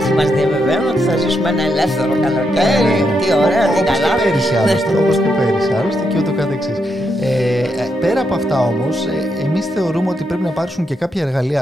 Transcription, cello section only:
0, 0, Header, 1, 2, 480
1, 0, Start_track
1, 0, Tempo, 612245
1, 31, Time_signature, 4, 2, 24, 8
1, 8999, End_track
2, 0, Start_track
2, 0, Title_t, "Cello section"
2, 0, Program_c, 0, 48
2, 40, Note_on_c, 0, 67, 52
2, 753, Note_on_c, 0, 65, 53
2, 755, Note_off_c, 0, 67, 0
2, 992, Note_off_c, 0, 65, 0
2, 993, Note_on_c, 0, 63, 53
2, 1461, Note_off_c, 0, 63, 0
2, 1471, Note_on_c, 0, 63, 58
2, 1941, Note_off_c, 0, 63, 0
2, 1954, Note_on_c, 0, 62, 67
2, 2912, Note_off_c, 0, 62, 0
2, 2914, Note_on_c, 0, 70, 64
2, 3871, Note_on_c, 0, 67, 64
2, 3872, Note_off_c, 0, 70, 0
2, 4576, Note_off_c, 0, 67, 0
2, 4594, Note_on_c, 0, 63, 53
2, 4831, Note_on_c, 0, 62, 40
2, 4832, Note_off_c, 0, 63, 0
2, 5311, Note_off_c, 0, 62, 0
2, 5795, Note_on_c, 0, 63, 38
2, 8308, Note_off_c, 0, 63, 0
2, 8999, End_track
0, 0, End_of_file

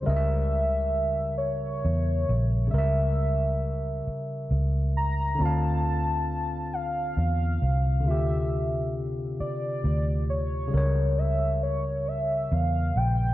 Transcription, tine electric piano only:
0, 0, Header, 1, 2, 480
1, 0, Start_track
1, 0, Tempo, 888889
1, 28, Time_signature, 6, 3, 24, 8
1, 7200, End_track
2, 0, Start_track
2, 0, Title_t, "Tine electric piano"
2, 0, Program_c, 0, 4
2, 0, Control_c, 0, 64, 127
2, 0, Note_on_c, 0, 49, 70
2, 14, Note_on_c, 0, 55, 69
2, 32, Note_on_c, 0, 70, 71
2, 35, Control_c, 0, 64, 0
2, 50, Note_on_c, 0, 75, 61
2, 74, Note_off_c, 0, 75, 0
2, 88, Note_on_c, 0, 76, 76
2, 128, Control_c, 0, 64, 127
2, 1430, Note_off_c, 0, 49, 0
2, 1439, Note_off_c, 0, 55, 0
2, 1444, Note_on_c, 0, 49, 76
2, 1448, Note_off_c, 0, 70, 0
2, 1464, Note_on_c, 0, 55, 60
2, 1476, Note_off_c, 0, 76, 0
2, 1482, Note_on_c, 0, 70, 64
2, 1504, Note_on_c, 0, 76, 76
2, 2874, Note_off_c, 0, 49, 0
2, 2884, Note_off_c, 0, 55, 0
2, 2887, Note_on_c, 0, 50, 67
2, 2893, Note_off_c, 0, 70, 0
2, 2904, Note_off_c, 0, 76, 0
2, 2907, Note_on_c, 0, 60, 61
2, 2915, Control_c, 0, 64, 0
2, 2923, Note_on_c, 0, 65, 61
2, 2945, Note_on_c, 0, 77, 76
2, 2994, Control_c, 0, 64, 127
2, 4316, Note_off_c, 0, 50, 0
2, 4322, Note_on_c, 0, 50, 71
2, 4326, Note_off_c, 0, 60, 0
2, 4334, Note_off_c, 0, 65, 0
2, 4342, Note_on_c, 0, 48, 61
2, 4345, Note_off_c, 0, 77, 0
2, 4360, Note_on_c, 0, 65, 58
2, 4378, Note_on_c, 0, 67, 72
2, 5753, Note_off_c, 0, 50, 0
2, 5763, Note_off_c, 0, 48, 0
2, 5765, Note_on_c, 0, 49, 75
2, 5772, Note_off_c, 0, 65, 0
2, 5778, Note_on_c, 0, 55, 59
2, 5782, Note_off_c, 0, 67, 0
2, 5795, Control_c, 0, 64, 0
2, 5800, Note_on_c, 0, 70, 58
2, 5818, Note_on_c, 0, 73, 75
2, 5875, Control_c, 0, 64, 127
2, 7195, Note_off_c, 0, 49, 0
2, 7200, Note_off_c, 0, 55, 0
2, 7200, Note_off_c, 0, 70, 0
2, 7200, Note_off_c, 0, 73, 0
2, 7200, End_track
0, 0, End_of_file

